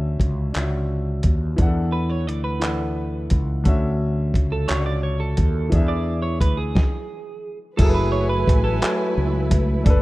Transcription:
Already playing: D2 D3 C#4 F#4 E5
0.20 C#2, kick, closed hi-hat
0.52 C#2 C#4 D4 F4, clap, closed hi-hat
0.58 E5
0.62 F#4
1.23 D#2, kick, closed hi-hat
1.56 E2 E3 D4 G#4, kick, closed hi-hat
1.62 F#5
1.67 A4
1.92 B4
2.10 C#5
2.27 D2 D5, closed hi-hat
2.44 B4
2.60 E3 D4 A4, clap, closed hi-hat
2.65 F#5
3.30 C#2, kick, closed hi-hat
3.64 D2 D3 C#4 F#4, kick, closed hi-hat
3.69 E5
4.34 C#2, kick, closed hi-hat
4.52 A4
4.67 C#2 D4 F#4 C#5, clap, closed hi-hat
4.72 C#5
4.79 D5
4.86 D5
5.03 C#5
5.20 A4
5.37 D#2, kick, closed hi-hat
5.70 E2 E3 D4, kick, closed hi-hat
5.74 G#4 E5
5.88 D5
6.22 C#5
6.41 D2 B4, kick, closed hi-hat
6.57 G#4
6.75 kick, snare
7.77 F#1 F#3 A3 E4 G#4 A4 B4 G#5, kick, closed hi-hat, crash
7.81 A4 A#4
7.89 B4
7.94 B4
8.12 C#5
8.29 B4
8.47 A1, kick, closed hi-hat
8.64 A4
8.80 F#3 E4 A4 G#5, muted fretless electric bass stroke, clap, closed hi-hat
8.85 C#5
9.17 C#2
9.51 kick, closed hi-hat
9.84 F#1 D3 D4 A4, kick, closed hi-hat
9.90 B4

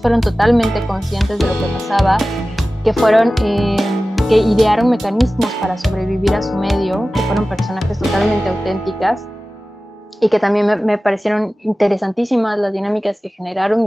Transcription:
Already playing: G#3 A3 E4 F#4 F#5
0.03 G#1, muted conga
0.23 A1, kick, closed hi-hat
0.42 F#1, high conga
0.62 G#1 A3 C#4 E4 A4, cross-stick, closed hi-hat
0.82 muted conga
1.02 E1, open hi-hat
1.21 kick, cross-stick
1.40 F#1 E3 A3 B3 G#4, kick, crash, muted conga, low conga
1.60 high conga
1.80 closed hi-hat
1.99 A1, kick, high conga
2.19 A3 B3 E4 G#4, snare, closed hi-hat, muted conga
2.38 high conga
2.58 G#1, kick, closed hi-hat, low conga
2.96 E3 A3 B3 G#4, closed hi-hat, muted conga, low conga
3.19 muted conga
3.37 muted fingered electric bass stroke, kick, closed hi-hat
3.57 A1, high conga
3.78 A3 B3 E4 G#4, snare, closed hi-hat, muted conga
4.17 B1 D#3 B3 C#4 A4, kick, open hi-hat
4.59 closed hi-hat, muted conga, low conga
4.81 muted conga, high conga
5.00 muted fingered electric bass stroke, closed hi-hat
5.21 B1, kick, high conga
5.41 F#3 C#4 D#4 A4, snare, closed hi-hat, muted conga
5.63 muted conga, high conga
5.84 A1 D#5, kick, closed hi-hat, low conga
6.26 D#3 B3 C#4 A4 F#5, kick, closed hi-hat, low conga
6.70 A5, kick, closed hi-hat
6.93 high conga
7.14 B1 F#3 C#4 D#4 A4 B5, snare, muted conga
7.37 high tom
7.59 A5, mid tom
7.81 E1, floor tom
8.01 E3 A3, crash
8.05 F#1 B3 E4 G#4, snare, high conga

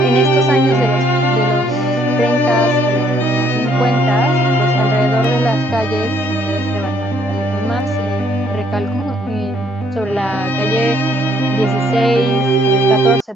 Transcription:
Already playing: C3 G4 G5
0.01 F4
0.25 D4
0.50 C4
0.71 G#3 F4 F5
0.99 C4
1.22 D4
1.48 F4
1.71 B2 G3 D4 D5
1.97 B3
2.21 D4
2.47 F4
2.71 D4
2.95 B3
3.20 G3 D#4 D#5
3.46 B3
3.69 C3 G3 F4 F5
3.98 C4
4.22 D#4
4.48 C4
4.74 G3
5.00 C4
5.23 D#4 D#5
5.53 C4
5.76 G2 G3 D#4 D#5
6.04 C4
6.30 G3
6.58 C4
6.82 G3 D4 D5
7.11 C4
7.38 G3
7.65 C4
7.91 G3
8.19 B3
8.46 G3
8.72 B3
9.01 G3
9.27 B3
9.54 G3
9.81 B3
10.07 C3 G3 D#4 D#5
10.33 C4
10.61 G3
10.87 C4
11.13 G3
11.39 C4
11.64 G3 F4 F5
11.89 C4
12.15 G3 G4 G5
12.41 C4
12.67 G3
12.94 C4

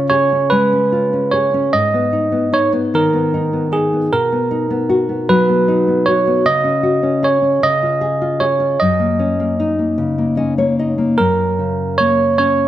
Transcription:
Already playing: C#3 C#4 F4
0.10 G#4 C#5
0.32 C#4
0.50 G#3 B4
0.73 C#4
0.92 F4
1.13 C#4
1.32 G#4 C#5
1.54 C#4
1.73 G#2 D#5
1.94 B3
2.13 D#4
2.32 B3
2.52 D#4 C#5
2.73 B3
2.94 D#3 A#4
3.13 B3
3.34 D#4
3.53 B3
3.72 D#4 G#4
3.93 B3
4.12 B2 A#4
4.32 B3
4.51 D#4
4.70 B3
4.89 F#4
5.09 B3
5.29 F#3 B4
5.49 B3
5.68 D#4
5.88 B3
6.06 F#4 C#5
6.27 B3
6.45 C#3 D#5
6.64 C#4
6.83 F#4
7.03 C#4
7.23 G#4 C#5
7.42 C#4
7.63 C#3 D#5
7.83 F4
8.01 G#4
8.22 F4
8.40 G#4 C#5
8.60 F4
8.80 F#2 D#5
9.00 A#3
9.19 C#4
9.40 A#3
9.60 D#4
9.79 A#3
9.98 C#3
10.18 A#3
10.37 C#4 D#5
10.58 A#3 C#5
10.79 D#4 D#5
10.98 A#3
11.18 F#2 A#4
11.59 C#3
11.98 A#3 C#5
12.38 C#4 C#5

